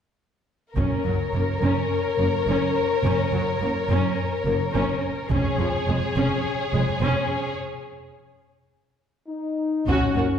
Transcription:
0.74 F#1 F#2 C#4 A#4 C#5, taiko
1.05 F#1 F#2 F#3
1.34 F#1 F#2 A#3
1.62 F#1 F#2 C#4
2.19 F#1 F#2 A#3
2.47 F#1 F#2 C#4
3.04 F#1 F#2 C#4
3.32 F#1 F#2 F#3
3.61 F#1 F#2 A#3
3.89 F#1 F#2 C#4
4.45 F#1 F#2 A#3
4.73 F#1 F#2 C#4
5.31 F1 F2 C#4 G#4 C#5, taiko
5.59 F1 F2 F3
5.88 F1 F2 G#3
6.16 F1 F2 C#4
6.73 F1 F2 G#3
7.00 F1 F2 C#4
9.27 D#4
9.87 F#1 F#2 C#4 F#4, taiko
10.16 F#1 F#2 F#4 A#4 C#5

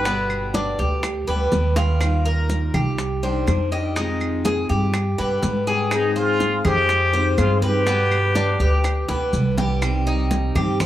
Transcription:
Already playing: G1 B4
0.05 B2 D3 G3 B3 G4, high bongo, high conga, maracas
0.30 high conga, claves, maracas
0.54 D4, high bongo, high conga, maracas
0.79 D2 G4, high bongo, high conga, maracas
1.03 muted steel-string acoustic guitar stroke, high bongo, high conga, claves, maracas
1.27 D2 D3 G3 B3 G4 B4, high bongo, high conga, maracas
1.52 D#2 D3 G3 B3 G4, high bongo, low bongo, high conga, maracas
1.76 D3 G3 B3 F4 G4, high bongo, high conga, maracas
2.00 D#3 G3 D#4 F4, high bongo, high conga, claves, maracas
2.25 A#4, high conga, maracas
2.49 high bongo, high conga, maracas
2.74 C2 G4, high bongo, high conga, low conga, claves, maracas
2.98 muted steel-string acoustic guitar stroke, high bongo, high conga, maracas
3.23 D#3 G3 D4 G4 C5, high bongo, high conga, maracas
3.47 F2 D#3 G3 D4 G4, high bongo, low bongo, high conga, claves, maracas
3.72 D#3 G3 D4 G4 D#5, high bongo, maracas
3.96 C3 D#3 G#3 C4 D#4 F4, high bongo, high conga, maracas
4.21 high conga, claves, maracas
4.45 G#4, high bongo, high conga, maracas
4.69 G2 G4, high bongo, high conga, maracas
4.94 muted steel-string acoustic guitar stroke, high bongo, high conga, claves, maracas
5.18 G2 D3 G3 B3 G4 B4, high bongo, high conga, maracas
5.43 G#2 D3 G3 B3 G4, high bongo, low bongo, high conga, maracas
5.67 D3 G3 B3 G4 G#4, high bongo, maracas
5.91 D#3 G#3 C4 D#4 G#4, high bongo, high conga, claves, maracas
6.16 F4 G#4 C5, high conga, maracas
6.40 high bongo, high conga, maracas
6.65 F2 G#3 G4 C5, high bongo, high conga, low conga, claves, maracas
6.89 muted steel-string acoustic guitar stroke, high bongo, high conga, maracas
7.13 D#3 G#3 C4 F4 C5, high bongo, high conga, maracas
7.37 G2 D#3 G#3 C4 F4 G#4, high bongo, low bongo, high conga, claves, maracas
7.62 D#3 G#3 C4 F4 G4 B4, high bongo, high conga, maracas
7.86 B2 D3 G3 B3 G4, high bongo, high conga, maracas
8.11 high conga, claves, maracas
8.35 D4, high bongo, high conga, maracas
8.59 D2 G4, high bongo, high conga, maracas
8.84 muted steel-string acoustic guitar stroke, high bongo, high conga, claves, maracas
9.08 D2 D3 G3 B3 G4 B4, high bongo, high conga, maracas
9.33 C2 D3 G3 B3 G4, high conga, maracas
9.57 D3 G3 B3 G4, low bongo, low conga, maracas
9.82 C3 D#3 G3 C4 G4, high bongo, high conga, claves, maracas
10.07 D#4, high bongo, high conga, maracas
10.31 high bongo, high conga, maracas
10.55 G2 D#3 G3 C4 G4, high conga, low conga, claves, maracas
10.80 C5, muted steel-string acoustic guitar stroke, high bongo, high conga, low conga, maracas

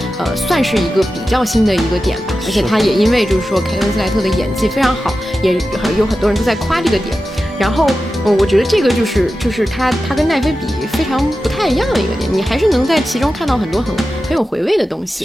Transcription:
Already playing: D3 F#3 F#4 B4 B5
0.00 B1 B2 F#3 B3 D4 B4, closed hi-hat, tambourine
0.13 B2, tambourine
0.25 B1 B2 F#3 B3 D4 B4 D5 D6, kick, closed hi-hat, tambourine
0.38 B3
0.51 B1 B2, closed hi-hat, tambourine
0.64 B2, tambourine
0.76 B1 B3, snare, clap, closed hi-hat, tambourine
0.89 B2
1.02 B1 B2 F#5 F#6, kick, closed hi-hat, tambourine
1.15 B2, tambourine
1.27 B1 B3, kick, closed hi-hat, tambourine
1.40 F#3
1.53 F#1 B2, kick, closed hi-hat, tambourine
1.66 B3, tambourine
1.78 B1 B2 A4 A5, snare, clap, closed hi-hat, tambourine
1.91 B2
2.03 B1 B2 F#3 B3 D4 B4, kick, closed hi-hat, tambourine
2.16 B2, tambourine
2.29 A1 A2 C3 A3 C4 E4 A4 B4 B5, kick, closed hi-hat, tambourine
2.42 A4
2.54 A1 A3, closed hi-hat, tambourine
2.67 A3, tambourine
2.79 A1 A4 D5 D6, snare, clap, closed hi-hat, tambourine
2.92 A3
3.05 A1 A3 C5 C6, kick, closed hi-hat, tambourine
3.18 A3, tambourine
3.30 A1 A4, kick, closed hi-hat, tambourine
3.43 E4
3.56 E2 A3, closed hi-hat, tambourine
3.69 A4, tambourine
3.81 A1 A3, snare, clap, closed hi-hat, tambourine
3.94 A3
4.07 A1 A2 A3 C4 E4 B4, closed hi-hat, tambourine
4.20 A3, tambourine
4.32 A1 A2 A3 C4 E4 C5, kick, closed hi-hat, tambourine
4.45 A4
4.58 A1 A3, closed hi-hat, tambourine
4.71 A3, tambourine
4.83 A1 A4, snare, clap, closed hi-hat, tambourine
4.96 A3
5.08 A1 A3, kick, closed hi-hat, tambourine
5.21 A3, tambourine
5.34 A2 A4, kick, closed hi-hat, tambourine
5.47 E4
5.60 A1 A2 A3 C4 E4 B4, kick, closed hi-hat, tambourine
5.72 A2 A3 C4 E4 A4 D5, tambourine
5.85 A1 A3 A4 A5, snare, clap, closed hi-hat, tambourine
5.98 A3
6.10 A1 E4 B4 B5, kick, closed hi-hat, tambourine
6.23 A3, tambourine
6.36 E2 E3 G3 B3 E4 G4 B4, kick, closed hi-hat, tambourine, crash
6.48 E4
6.61 E2 E3, closed hi-hat, tambourine
6.74 E3, tambourine
6.87 E2 E4, snare, clap, closed hi-hat, tambourine
6.99 E3
7.12 E2 E3 D5 D6, kick, closed hi-hat, tambourine
7.25 E3, tambourine
7.38 E2 E4, kick, closed hi-hat, tambourine
7.50 B3
7.63 B1 E3, closed hi-hat, tambourine
7.76 E4, tambourine
7.88 E2 E3 C5 C6, snare, clap, closed hi-hat, tambourine
8.01 E3
8.14 E2 E3 G3 B3 E4 B4 B5, closed hi-hat, tambourine
8.27 E3, tambourine
8.39 E2 E3 G3 B3 E4 B4, kick, closed hi-hat, tambourine
8.52 E4
8.65 E2 E3, closed hi-hat, tambourine
8.78 E3, tambourine
8.90 E2 E4, snare, clap, closed hi-hat, tambourine
9.03 E3
9.15 E2 E3, kick, closed hi-hat, tambourine
9.28 E3, tambourine
9.41 E2 E4, kick, closed hi-hat, tambourine
9.54 B3
9.66 B1 E3, kick, closed hi-hat, tambourine
9.79 E4, tambourine
9.92 E2 E3 G4 G5, snare, clap, closed hi-hat, tambourine
10.04 E3
10.17 E2 E3 G3 B3 E4 B4, kick, closed hi-hat, tambourine
10.30 E3, tambourine
10.36 B4 B5
10.43 D2 D3 F#3 A3 D4 F#4 A4 A5, kick, closed hi-hat, tambourine
10.55 D4
10.68 D2 D3, closed hi-hat, tambourine
10.81 D3, tambourine
10.93 D2 D4, snare, clap, closed hi-hat, tambourine
11.06 D3
11.19 D2 D3 C5 C6, kick, closed hi-hat, tambourine
11.32 D3, tambourine
11.44 D2 D4, kick, closed hi-hat, tambourine
11.57 A3
11.70 A1 D3, closed hi-hat, tambourine
11.83 D4, tambourine
11.95 D2 D3 B4 B5, snare, clap, closed hi-hat, tambourine
12.08 D3
12.20 D2 D3 F#3 A3 D4 A4 A5, closed hi-hat, tambourine
12.33 D3, tambourine
12.46 D2 D3 F#3 A3 D4 A4, kick, closed hi-hat, tambourine
12.59 D4
12.72 D2 D3, closed hi-hat, tambourine
12.84 D3, tambourine
12.97 D2 D4, snare, clap, closed hi-hat, tambourine
13.10 D3
13.22 D2 D3, kick, closed hi-hat, tambourine
13.35 D3, tambourine
13.48 D2 D4, kick, closed hi-hat, tambourine
13.61 A3
13.73 A1 D3 F#3 A3 D4 A4, kick, closed hi-hat, tambourine
13.86 F#3 A3 D4 C5, tambourine
13.99 D2 D3 C5 C6, snare, clap, closed hi-hat, tambourine
14.11 D3
14.24 D2 D3, kick, closed hi-hat, tambourine

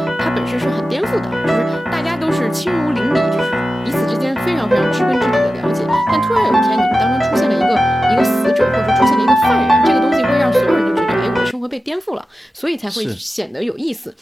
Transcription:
0.07 B4
0.19 B1
0.61 E3 G3 D4
1.03 B1
1.32 B4
1.44 E3 G3 D4
1.49 E5
1.73 B4
1.86 B1
2.28 E3 G3 D4
2.67 B1
2.96 B4
3.10 E3 G3 D4
3.15 E5
3.39 B4
3.53 B1
3.93 E3 G3 D4
4.36 B1
4.71 C5
4.77 E3 G3 D4
4.83 B4
4.91 D4
5.00 F#4
5.13 B4
5.21 B1 A4
5.33 D5
5.63 E3 G3 D4
5.89 A#5
5.93 B5
6.07 A1 C6
6.36 B5
6.48 G3 A3 C4
6.54 A5
6.78 F#5
6.91 E1 G5
7.20 E5
7.32 G3 A3 C4
7.36 D5
7.61 F#5
7.75 E1 G5
8.02 F#5
8.17 G3 A3 C4 E5
8.45 D5
8.59 E1 C5
8.74 E5
8.88 G5
8.98 G3 A3 C4
9.02 B5
9.28 A5
9.42 E2 G5
9.70 A5
9.83 G3 D4 E4 G5
10.12 E5
10.24 B1
10.29 D5
10.55 C5
10.67 G3 D4 E4 B4
10.97 A4
11.08 B1
11.13 G4
11.35 B4

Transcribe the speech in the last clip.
它本身是很颠覆的，就是大家都是亲如邻里，就是。彼此之间非常非常知根知底的了解，但突然有一天你们当中出现了一个一个死者，或者说出现了一个犯人，这个东西会让所有人都觉得，哎，我的生活被颠覆了，所以才会显得有意思。